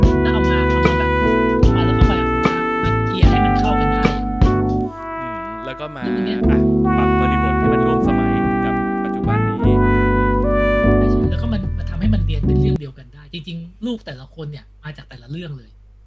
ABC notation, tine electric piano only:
X:1
M:4/4
L:1/8
Q:"Swing 16ths" 1/4=75
K:D
V:1 name="Tine electric piano"
[A,B,EF]2 z [A,B,EA] [B,=C^CEG]3 z | [A,B,D=F^f]2 z [A,B,D^F] z3 [G,B,DF] | [A,B,E=F^F]2 z [A,B,EA] [G,B,CE]3 z | [A,B,DF]2 z [A,B,DF] z3 [G,B,DF] |]